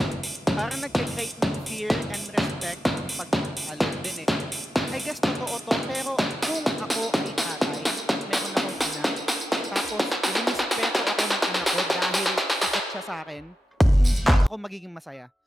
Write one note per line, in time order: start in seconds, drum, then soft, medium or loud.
0.12 closed hi-hat soft
0.23 open hi-hat loud
0.35 closed hi-hat soft
0.47 kick loud
0.47 snare medium
0.47 closed hi-hat medium
0.59 closed hi-hat soft
0.71 open hi-hat loud
0.83 closed hi-hat soft
0.95 kick loud
0.95 snare soft
0.95 closed hi-hat medium
1.07 open hi-hat medium
1.19 open hi-hat loud
1.31 closed hi-hat soft
1.42 kick loud
1.42 snare medium
1.42 closed hi-hat medium
1.54 closed hi-hat soft
1.66 open hi-hat loud
1.78 closed hi-hat soft
1.90 kick loud
1.90 snare medium
1.90 closed hi-hat medium
2.02 closed hi-hat soft
2.14 open hi-hat loud
2.26 closed hi-hat soft
2.38 kick loud
2.38 snare medium
2.38 closed hi-hat medium
2.50 closed hi-hat soft
2.61 open hi-hat loud
2.73 closed hi-hat soft
2.85 kick loud
2.85 snare medium
2.85 closed hi-hat medium
2.97 closed hi-hat soft
3.09 open hi-hat loud
3.21 closed hi-hat soft
3.33 kick loud
3.33 snare medium
3.33 closed hi-hat medium
3.45 closed hi-hat soft
3.57 open hi-hat loud
3.69 closed hi-hat soft
3.80 kick loud
3.80 snare medium
3.80 closed hi-hat medium
3.92 closed hi-hat soft
4.04 open hi-hat loud
4.16 closed hi-hat soft
4.28 kick loud
4.28 snare medium
4.28 closed hi-hat medium
4.40 closed hi-hat soft
4.52 open hi-hat loud
4.64 closed hi-hat soft
4.76 kick loud
4.76 snare medium
4.76 closed hi-hat medium
4.88 open hi-hat medium
5.00 open hi-hat loud
5.11 closed hi-hat soft
5.23 kick loud
5.23 snare medium
5.23 closed hi-hat medium
5.35 closed hi-hat soft
5.47 open hi-hat loud
5.59 closed hi-hat soft
5.71 kick loud
5.71 snare medium
5.71 closed hi-hat medium
5.83 closed hi-hat soft
5.95 open hi-hat loud
6.07 closed hi-hat soft
6.19 kick loud
6.19 snare medium
6.19 closed hi-hat medium
6.19 tambourine soft
6.31 closed hi-hat soft
6.42 snare medium
6.42 open hi-hat loud
6.42 tambourine medium
6.54 closed hi-hat soft
6.54 tambourine soft
6.66 kick loud
6.66 snare medium
6.66 closed hi-hat medium
6.66 tambourine soft
6.78 closed hi-hat soft
6.90 snare medium
6.90 open hi-hat loud
6.90 tambourine medium
7.02 closed hi-hat soft
7.02 tambourine soft
7.14 kick loud
7.14 snare medium
7.14 closed hi-hat medium
7.14 tambourine soft
7.26 closed hi-hat soft
7.26 tambourine soft
7.38 snare medium
7.38 open hi-hat loud
7.38 tambourine medium
7.50 closed hi-hat soft
7.50 tambourine soft
7.61 kick loud
7.61 snare medium
7.61 closed hi-hat medium
7.61 tambourine soft
7.73 closed hi-hat soft
7.73 tambourine soft
7.85 snare medium
7.85 open hi-hat loud
7.85 tambourine medium
7.97 closed hi-hat soft
7.97 tambourine soft
8.09 kick loud
8.09 snare medium
8.09 closed hi-hat medium
8.09 tambourine soft
8.21 closed hi-hat soft
8.33 snare medium
8.33 open hi-hat medium
8.33 tambourine medium
8.45 closed hi-hat soft
8.45 tambourine soft
8.57 kick loud
8.57 snare medium
8.57 closed hi-hat medium
8.57 tambourine soft
8.69 open hi-hat medium
8.81 snare medium
8.81 open hi-hat loud
8.81 tambourine medium
8.92 closed hi-hat soft
8.92 tambourine soft
9.04 kick loud
9.04 snare medium
9.04 closed hi-hat medium
9.04 tambourine soft
9.16 closed hi-hat soft
9.16 tambourine soft
9.28 snare medium
9.28 open hi-hat loud
9.28 tambourine medium
9.40 closed hi-hat soft
9.40 tambourine soft
9.52 kick loud
9.52 snare medium
9.52 closed hi-hat medium
9.52 tambourine soft
9.64 closed hi-hat soft
9.64 tambourine soft
9.76 snare medium
9.76 open hi-hat loud
9.76 tambourine medium
9.88 closed hi-hat soft
9.88 tambourine soft
9.99 kick loud
9.99 snare loud
9.99 closed hi-hat medium
9.99 tambourine soft
10.12 snare medium
10.12 closed hi-hat soft
10.23 snare medium
10.23 open hi-hat loud
10.23 tambourine medium
10.35 snare medium
10.35 closed hi-hat soft
10.35 tambourine soft
10.47 kick loud
10.47 snare medium
10.47 closed hi-hat medium
10.47 tambourine soft
10.59 snare medium
10.59 closed hi-hat soft
10.71 snare loud
10.71 open hi-hat loud
10.71 tambourine medium
10.83 snare medium
10.83 closed hi-hat soft
10.83 tambourine soft
10.95 kick loud
10.95 snare loud
10.95 closed hi-hat medium
10.95 tambourine soft
11.07 snare medium
11.07 closed hi-hat soft
11.07 tambourine soft
11.19 snare loud
11.19 open hi-hat loud
11.19 tambourine medium
11.30 snare medium
11.30 closed hi-hat soft
11.30 tambourine soft
11.42 kick loud
11.42 snare medium
11.42 closed hi-hat medium
11.42 tambourine soft
11.54 snare medium
11.54 closed hi-hat soft
11.54 tambourine soft
11.66 snare loud
11.66 open hi-hat loud
11.66 tambourine medium
11.78 snare medium
11.78 closed hi-hat soft
11.78 tambourine soft
11.90 kick loud
11.90 snare loud
11.90 closed hi-hat medium
11.90 tambourine soft
12.02 snare medium
12.02 closed hi-hat soft
12.02 tambourine soft
12.14 snare loud
12.14 open hi-hat loud
12.14 tambourine medium
12.26 snare medium
12.26 closed hi-hat soft
12.26 tambourine soft
12.38 kick loud
12.38 snare loud
12.38 closed hi-hat medium
12.38 tambourine soft
12.50 snare medium
12.50 open hi-hat medium
12.50 tambourine soft
12.62 snare loud
12.62 open hi-hat loud
12.62 tambourine medium
12.73 snare loud
12.73 closed hi-hat soft
12.73 tambourine soft
13.80 kick loud
13.80 closed hi-hat medium
13.80 crash loud
13.80 tambourine soft
13.92 closed hi-hat soft
14.04 open hi-hat loud
14.04 tambourine medium
14.16 closed hi-hat soft
14.16 tambourine soft
14.28 kick loud
14.28 clap loud
14.28 closed hi-hat medium
14.28 tambourine soft
14.40 closed hi-hat soft